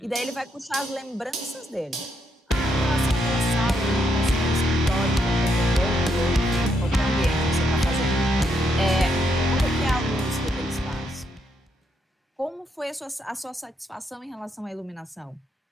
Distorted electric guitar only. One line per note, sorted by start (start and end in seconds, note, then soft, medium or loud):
2.51 3.09 C2 loud
2.51 3.10 G2 medium
2.51 3.10 C3 loud
3.10 3.68 A#2 medium
3.10 3.68 F3 medium
3.10 3.69 A#3 loud
3.69 4.27 C2 loud
3.69 4.27 G2 loud
3.69 4.28 C3 loud
4.27 4.86 D#2 loud
4.27 4.86 A#2 loud
4.27 4.86 D#3 loud
4.86 5.16 C2 medium
4.86 5.17 G2 loud
4.86 5.17 C3 loud
5.16 5.74 A#2 medium
5.16 5.74 F3 medium
5.16 5.75 A#3 loud
5.74 6.33 F2 medium
5.74 6.33 C3 medium
5.74 6.33 F3 loud
6.34 6.63 A#2 loud
6.34 6.63 F3 loud
6.34 6.63 A#3 loud
6.63 6.87 C2 medium
6.63 6.88 G2 medium
6.94 7.22 C3 loud
6.94 7.22 G3 medium
6.94 7.23 C4 loud
7.24 7.82 D#2 medium
7.24 7.82 A#2 medium
7.24 7.82 D#3 medium
7.83 8.41 C3 loud
7.83 8.41 G3 loud
7.83 8.41 C4 loud
8.42 9.00 D#2 loud
8.42 9.00 A#2 loud
8.42 9.00 D#3 loud
9.00 9.58 F2 medium
9.00 9.59 C3 loud
9.00 9.59 F3 loud
9.59 9.88 D#2 loud
9.59 9.88 A#2 loud
9.59 9.88 D#3 loud
9.89 10.46 C2 medium
9.89 10.46 G2 medium
9.89 10.47 C3 medium
10.47 11.06 C2 medium
10.47 11.06 G2 medium
10.47 11.05 C3 medium
11.06 11.35 F2 loud
11.06 11.34 C3 loud
11.06 11.36 F3 loud
11.36 11.94 C3 medium
11.36 11.94 G3 loud
11.36 11.95 C4 loud